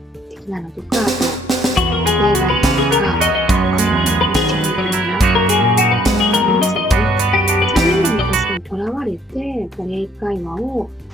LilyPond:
<<
  \new Staff \with { instrumentName = "Clean electric guitar" } { \time 6/8 \key e \lydian \tempo 4. = 70 r2. | fis'16 ais'16 gis'8 fis'16 b'8 gis'16 ais'8 dis''16 dis''16 | cis''8 b'16 gis'8 b'16 gis'16 b'8 cis''16 ais'8 | fis'16 ais'16 gis'8 fis'16 b'8 gis'16 ais'8 dis''16 dis''16 |
cis''8 b'16 g'8 b'16 g'16 b'8 d''16 b'8 | }
  \new Staff \with { instrumentName = "Clean electric guitar" } { \time 6/8 \key e \lydian << { r2. | r8 gis8 b16 cis'8. b16 cis'16 fis'8 | <fis gis b>8 gis8 b4 b8 e'8 | <fis ais dis' fis'>8 ais8 dis'2 |
<b d' fis'>8 b8 d'4 d'8 fis'8 | } \\ { r2. | e,4. e4. | fis,4. fis4. | fis,2 e,8 fis,8 |
r4. g4. | } >> }
  \new Staff \with { instrumentName = "Picked electric bass" } { \clef bass \time 6/8 \key e \lydian r2. | e,8. cis,8. cis8. e,8 r16 | fis,8. e,8. dis8. fis8 r16 | fis,8. ais,8. gis8. fis8 r16 |
g,8. fis,8. e8. b,,8 r16 | }
  \new DrumStaff \with { instrumentName = "Drums" } \drummode { \time 6/8 r4. sn16 sn16 sn8 sn16 sn16 | <hh bd>8 hh8 hh8 <hh bd sn>8 hh8 hh8 | <hh bd>8 hh8 hh8 <hh bd sn>8 hh8 hh8 | <hh bd>8 hh8 hh8 <hh bd sn>8 hh8 hh8 |
<hh bd>8 hh8 hh8 <hh bd sn>8 hh8 hh8 | }
>>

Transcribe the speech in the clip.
的なのとか、あと、まあ、固定概念とか、このバカなこと言っちゃうみたいな、ありえますよね。そういうのにやっぱすごいとらわれて、やっぱり英会話を